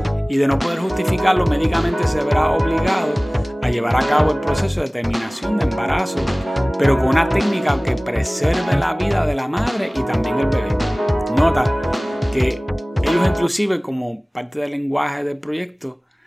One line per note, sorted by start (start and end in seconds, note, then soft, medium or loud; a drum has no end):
0.00 0.22 G#4 medium
0.00 0.22 E5 medium
0.05 0.27 G#1 loud
0.05 closed hi-hat medium
0.33 closed hi-hat medium
0.51 0.59 G#1 medium
0.51 closed hi-hat soft
0.61 snare loud
0.61 clap medium
0.61 closed hi-hat medium
0.89 0.97 B1 soft
0.89 1.17 G#3 medium
0.89 1.17 D#4 medium
0.89 1.17 F#4 medium
0.89 1.17 B4 medium
0.89 closed hi-hat medium
1.08 1.16 B1 medium
1.08 kick medium
1.08 closed hi-hat medium
1.18 1.87 G#3 medium
1.18 1.87 D#4 medium
1.18 1.87 F#4 medium
1.18 1.87 B4 medium
1.18 closed hi-hat medium
1.36 1.44 G#1 medium
1.46 kick medium
1.46 closed hi-hat medium
1.64 1.72 F#1 medium
1.64 kick medium
1.64 closed hi-hat soft
1.74 1.89 G#1 medium
1.74 snare loud
1.74 clap medium
1.74 closed hi-hat medium
1.92 2.29 G#3 medium
1.92 2.29 D#4 medium
1.92 2.30 F#4 medium
1.92 2.30 B4 medium
2.03 2.17 D#1 medium
2.03 kick medium
2.03 closed hi-hat medium
2.21 closed hi-hat soft
2.31 2.53 E1 loud
2.31 2.58 G#3 medium
2.31 2.58 C#4 medium
2.31 2.59 E4 medium
2.31 2.59 B4 medium
2.31 kick loud
2.31 closed hi-hat medium
2.59 3.68 G#3 medium
2.59 3.68 C#4 medium
2.59 3.68 E4 medium
2.59 3.68 B4 medium
2.59 kick medium
2.59 closed hi-hat medium
2.78 2.86 G#1 medium
2.78 closed hi-hat soft
2.88 snare loud
2.88 clap medium
2.88 closed hi-hat medium
3.16 3.24 G#1 soft
3.16 kick medium
3.16 snare medium
3.16 closed hi-hat medium
3.34 3.42 G#1 loud
3.34 kick medium
3.34 closed hi-hat medium
3.45 closed hi-hat medium
3.63 3.71 B1 medium
3.73 closed hi-hat medium
3.91 3.99 B1 medium
3.91 kick medium
3.91 closed hi-hat soft
4.01 4.44 G#3 loud
4.01 4.44 C#4 medium
4.01 4.44 E4 medium
4.01 4.45 B4 loud
4.01 snare medium
4.01 clap medium
4.01 closed hi-hat medium
4.19 4.27 E2 loud
4.19 kick medium
4.29 closed hi-hat medium
4.47 4.55 F1 medium
4.47 4.58 G#3 medium
4.47 4.58 C#4 medium
4.47 4.58 E4 medium
4.47 4.58 B4 medium
4.47 closed hi-hat soft
4.58 4.80 F#1 loud
4.58 closed hi-hat medium
4.86 closed hi-hat medium
5.04 5.12 F#1 medium
5.04 closed hi-hat soft
5.14 snare loud
5.14 clap medium
5.14 closed hi-hat medium
5.43 5.50 G#1 soft
5.43 5.70 F#3 medium
5.43 5.70 C#4 medium
5.43 5.70 E4 medium
5.43 5.70 A#4 medium
5.43 closed hi-hat medium
5.61 5.69 G#1 medium
5.61 kick medium
5.61 closed hi-hat medium
5.71 6.40 F#3 medium
5.71 6.40 C#4 medium
5.71 6.40 E4 medium
5.71 6.40 A#4 medium
5.71 closed hi-hat medium
5.89 5.97 F#1 medium
5.99 closed hi-hat medium
6.17 6.25 E1 medium
6.17 snare medium
6.17 closed hi-hat soft
6.27 6.41 F#1 medium
6.27 snare medium
6.27 clap medium
6.27 closed hi-hat medium
6.46 6.82 F#3 medium
6.46 6.82 C#4 medium
6.46 6.83 E4 medium
6.46 6.83 A#4 medium
6.56 6.70 C2 medium
6.56 closed hi-hat medium
6.74 closed hi-hat medium
6.84 7.06 C#2 loud
6.84 7.11 F#3 medium
6.84 7.11 D#4 medium
6.84 7.12 E4 medium
6.84 7.12 B4 loud
6.84 kick loud
6.84 closed hi-hat medium
7.13 8.20 F#3 medium
7.13 8.21 D#4 medium
7.13 8.21 E4 medium
7.13 8.21 B4 medium
7.13 kick medium
7.13 closed hi-hat medium
7.31 7.39 B1 loud
7.31 closed hi-hat soft
7.41 snare loud
7.41 clap medium
7.41 closed hi-hat medium
7.69 7.76 B1 soft
7.69 kick medium
7.69 snare medium
7.69 closed hi-hat medium
7.87 7.95 B1 medium
7.87 kick medium
7.87 closed hi-hat medium
7.98 closed hi-hat medium
8.16 8.23 C#2 medium
8.26 8.43 G#4 medium
8.26 8.43 E5 medium
8.26 closed hi-hat medium
8.44 8.52 C#2 medium
8.44 8.54 F#5 medium
8.44 kick medium
8.44 closed hi-hat soft
8.54 8.72 B4 medium
8.54 8.71 G#5 medium
8.54 snare loud
8.54 clap medium
8.54 closed hi-hat medium
8.72 8.80 C#3 loud
8.72 8.99 F#5 medium
8.72 kick medium
8.82 closed hi-hat medium
9.00 9.08 G1 medium
9.00 9.28 G#4 medium
9.00 9.27 E5 medium
9.00 closed hi-hat medium
9.11 9.33 G#1 loud
9.11 closed hi-hat medium
9.39 closed hi-hat medium
9.57 9.65 G#1 medium
9.57 closed hi-hat soft
9.67 snare loud
9.67 clap medium
9.67 closed hi-hat medium
9.96 10.03 B1 soft
9.96 10.22 G#3 medium
9.96 10.23 D#4 medium
9.96 10.23 F#4 medium
9.96 10.23 B4 medium
9.96 closed hi-hat medium
10.14 10.22 B1 medium
10.14 kick medium
10.14 closed hi-hat medium
10.24 10.93 G#3 medium
10.24 10.93 D#4 medium
10.24 10.93 F#4 medium
10.24 10.33 A4 medium
10.24 closed hi-hat medium
10.32 10.96 B4 medium
10.42 10.50 G#1 medium
10.52 10.79 D#5 medium
10.52 kick medium
10.52 closed hi-hat medium
10.70 10.78 F#1 medium
10.70 kick medium
10.70 closed hi-hat soft
10.80 10.94 G#1 medium
10.80 11.07 F#5 medium
10.80 snare medium
10.80 clap medium
10.80 closed hi-hat medium
10.98 11.35 G#3 medium
10.98 11.35 D#4 medium
10.98 11.35 F#4 medium
10.98 11.36 G#4 medium
11.08 11.22 D#1 medium
11.08 11.35 B5 medium
11.08 kick medium
11.08 closed hi-hat medium
11.27 closed hi-hat medium
11.37 11.59 E1 loud
11.37 11.64 G#3 medium
11.37 11.64 C#4 medium
11.37 11.64 E4 medium
11.37 11.64 B4 loud
11.37 kick loud
11.37 closed hi-hat medium
11.65 12.73 G#3 medium
11.65 12.73 C#4 medium
11.65 12.74 E4 medium
11.65 12.74 B4 medium
11.65 kick medium
11.65 closed hi-hat medium
11.83 11.91 E1 medium
11.83 closed hi-hat soft
11.94 snare loud
11.94 clap medium
11.94 closed hi-hat medium
12.22 12.29 E1 soft
12.22 kick medium
12.22 snare medium
12.22 closed hi-hat medium
12.40 12.48 E1 medium
12.40 kick medium
12.40 closed hi-hat medium
12.51 closed hi-hat medium
12.68 12.76 F#1 medium
12.78 closed hi-hat medium
12.96 13.04 E1 medium
12.96 kick medium
12.96 closed hi-hat soft
13.07 13.47 G#3 loud
13.07 13.47 C#4 medium
13.07 13.47 E4 medium
13.07 13.47 B4 loud
13.07 snare loud
13.07 clap medium
13.07 closed hi-hat medium
13.25 13.33 E2 loud
13.25 kick medium
13.35 closed hi-hat medium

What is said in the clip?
Y de no poder justificarlo, médicamente se verá obligado a llevar a cabo el proceso de terminación de embarazo, pero con una técnica que preserve la vida de la madre y también el bebé. Nota que ellos inclusive como parte del lenguaje del proyecto